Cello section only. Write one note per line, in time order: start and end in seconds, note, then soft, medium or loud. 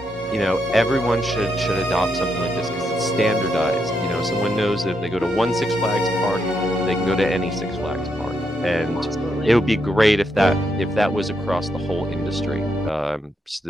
0.04 1.31 C#5 medium
1.33 2.62 D#5 medium
2.62 3.91 C#5 medium
3.91 4.88 C5 medium
5.21 6.46 A#4 medium
6.49 7.46 F#4 medium
7.46 7.78 F4 medium
7.78 9.68 F#4 medium
10.36 12.89 G2 medium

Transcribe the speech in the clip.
you know everyone should should adopt something like this because it's standardized you know someone knows that if they go to one six flags park they can go to any six flags park and Absolutely. it would be great if that if that was across the whole industry um, so